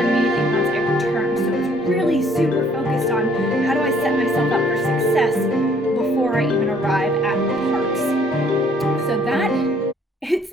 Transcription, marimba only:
\new Staff \with { instrumentName = "Marimba" } { \time 6/4 \key d \phrygian \tempo 4 = 181 d''8 r8 f''8 g'8 r8 g''8 bes'8 r8 f''8 c''8 r8 bes'8 | d''8 r8 f''8 g'8 r8 g''8 a'8 r8 f''8 c''8 r8 a'8 | d''8 r8 f''8 g'8 r8 g''8 a'8 r8 f''8 c''8 r8 a'8 | d''8 r8 ees''8 g'8 r8 g''8 bes'8 r8 ees''8 c''8 r8 bes'8 |
d''8 r8 ees''8 g'8 r8 g''8 bes'8 r8 ees''8 c''8 r8 bes'8 | }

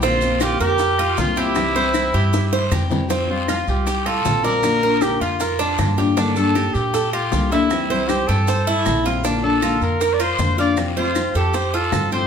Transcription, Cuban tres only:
\new Staff \with { instrumentName = "Cuban tres" } { \time 4/4 \key f \major \tempo 4 = 156 c'4 f'8 bes'4 f'4 g'8~ | g'8 c''4 g'4 c''8 g'4 | c'4 f'4 g'8 f'4 d''8~ | d''8 bes'4 f'8 bes'8 d'4 g'8 |
d'4 g'4 a'8 g'4 e''8~ | e''8 c''4 g'8 c''8 e'4 f'8 | d'4 f'4 bes'8 f'4 f''8~ | f''8 c''4 a'8 c''8 f'4 g'8 | }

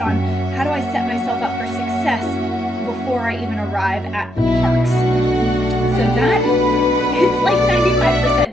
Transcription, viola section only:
\new Staff \with { instrumentName = "Viola section" } { \time 4/4 \key b \minor \tempo 4 = 57 <ais cis'>1 | r8 <a d'>4 <a d'>4 <a d'>4 <a d'>8 | }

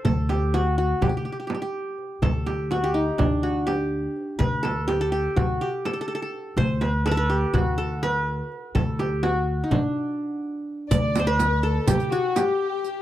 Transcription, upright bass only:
\new Staff \with { instrumentName = "Upright bass" } { \clef bass \time 9/8 \tempo 4. = 83 d,2 d,8 r2 | d,2 d,2 r8 | d,2 d,8 r2 | d,2 d,2 r8 |
d,2 d,16 r2 r16 | d,2 d,8 r2 | }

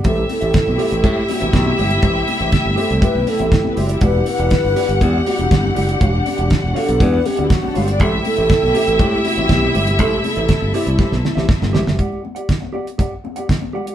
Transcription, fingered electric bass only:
\new Staff \with { instrumentName = "Fingered electric bass" } { \clef bass \time 4/4 \key a \dorian \tempo 4 = 120 a,,8 r16 a,,16 r16 b,,16 r16 a,,16 a,8 r16 a,,16 b,,8 g,,8 | a,,8 r16 a,,16 r16 g,,16 r16 c,16 r16 b,,16 r16 a,,16 r8 fis,,8 | e,,8 r16 e,,16 r16 g,,16 r16 g,,16 e,8 r16 e,,16 g,,8 fis,,8 | e,,8 r16 e,,16 r16 e,,16 r16 b,,16 e,8 r16 d,16 r8 g,,8 |
a,,8 r16 a,,16 r16 b,,16 r16 a,,16 a,8 r16 a,,16 b,,8 g,,8 | a,,8 r16 a,,16 r16 g,,16 r16 c,16 r16 b,,16 r16 a,,16 r16 g,,16 a,,16 fis,,16 | r1 | }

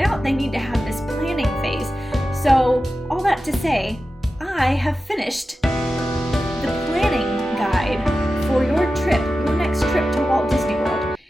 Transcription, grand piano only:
<<
  \new Staff \with { instrumentName = "Grand piano" } { \time 4/4 \key e \dorian \tempo 4 = 86 << { r4 <d' a'>8 <d' b'>8 <g' cis''>4 <g' cis''>8 b'8~ | b'2.~ b'8 r8 | r2 r8 a''16 b''8 g''8 r16 | r1 | } \\ { r1 | r1 | <b e' g' b' e''>8 <b e' g' b' e''>8 <b e' g' b' d''>8 <b e' g' b' e''>8 <b e' g' b' d''>8 r4 <a d' fis' a' d''>8~ | <a d' fis' a' d''>8 <a d' fis' a' d''>8 <a d' fis' a' d''>8 <a d' fis' a' d''>8 <a d' fis' a' b'>8 <a d' fis' a' d''>8 <a d' fis' a' d''>8 <a d' fis' a' cis''>8 | } >> }
  \new Staff \with { instrumentName = "Grand piano" } { \clef bass \time 4/4 \key e \dorian <g a d'>4. r2 <fis b e'>8~ | <fis b e'>4 r2. | b,4. r2 a,8~ | a,4 r2. | }
>>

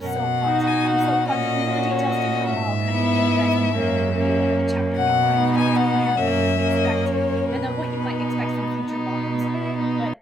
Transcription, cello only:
\new Staff \with { instrumentName = "Cello" } { \clef bass \time 6/8 \key b \major \tempo 4. = 48 b,4. ais,4. | gis,4. fis,4. | b,4. fis,4. | b,4. b,4. | }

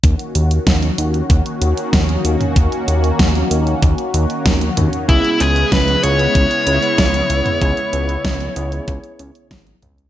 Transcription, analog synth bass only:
\new Staff \with { instrumentName = "Analog synth bass" } { \clef bass \time 4/4 \key dis \phrygian \tempo 4 = 95 dis,8 dis,8 dis,8 dis,8 dis,8 dis,8 dis,8 dis,8 | dis,8 dis,8 dis,8 dis,8 dis,8 dis,8 dis,8 dis,8 | cis,8 cis,8 cis,8 cis,8 cis,8 cis,8 cis,8 cis,8 | cis,8 cis,8 cis,8 cis,8 cis,8 cis,8 gis,,8 cis,8 | }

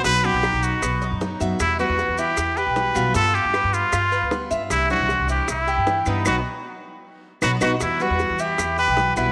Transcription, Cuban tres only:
\new Staff \with { instrumentName = "Cuban tres" } { \time 4/4 \key e \minor \tempo 4 = 154 b4 dis'4 b8 dis'4 e''8~ | e''8 b'4 e'4 g'4 f'8 | f'4 b'4 f'8 b'4 e''8~ | e''8 c''4 e'4 g'4 b8 |
<b dis' fis'>8 r2 r8 <b dis' fis'>8 <b dis' fis'>8 | r8 b'4 e'4 g'4 e'8 | }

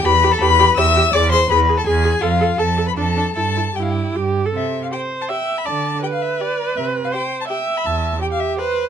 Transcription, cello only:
\new Staff \with { instrumentName = "Cello" } { \clef bass \time 3/4 \key c \major \tempo 4 = 164 e,4 e,4 e,4 | e,4 e,4 e,4 | f,4 f,4 f,4 | g,4 g,4 g,4 |
c4 r2 | d4 r2 | c4 r2 | e,4 r2 | }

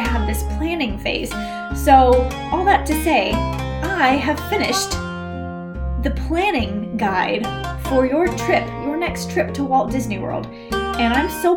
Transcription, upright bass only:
\new Staff \with { instrumentName = "Upright bass" } { \clef bass \time 2/4 \key f \minor \tempo 4 = 73 des,4 aes,,4 | des,4 des,4 | c,4 e,4 | f,4 c,4 |
f,4 c,4 | bes,,4 f,4 | bes,,4 des,4 | }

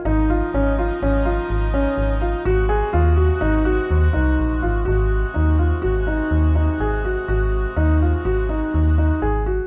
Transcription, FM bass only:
\new Staff \with { instrumentName = "FM bass" } { \clef bass \time 5/4 \key aes \mixolydian \tempo 4 = 124 aes,,4 aes,,4 aes,,4 aes,,4 aes,,4 | aes,,4 ees,4 aes,,4 ees,8 c,8 bes,,8 aes,,8 | aes,,4 ees,4 aes,,4 ees,4 aes,,4 | aes,,4 ees,4 aes,,4 ees,4 aes,,4 | }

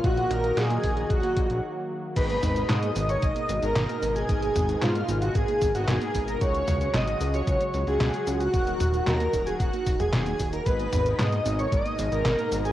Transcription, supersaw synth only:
\new Staff \with { instrumentName = "Supersaw synth" } { \time 4/4 \key gis \minor \tempo 4 = 113 fis'8 ais'8 gis'4 fis'4 r4 | b'4 dis''8. cis''16 dis''8. ais'4 gis'16~ | gis'4 eis'8. fis'16 gis'8. fis'16 gis'8. ais'16 | cis''4 dis''8. cis''16 cis''8. gis'4 fis'16~ |
fis'4 ais'8. gis'16 fis'8. gis'16 gis'8. ais'16 | b'4 dis''8. cis''16 dis''8. ais'4 gis'16 | }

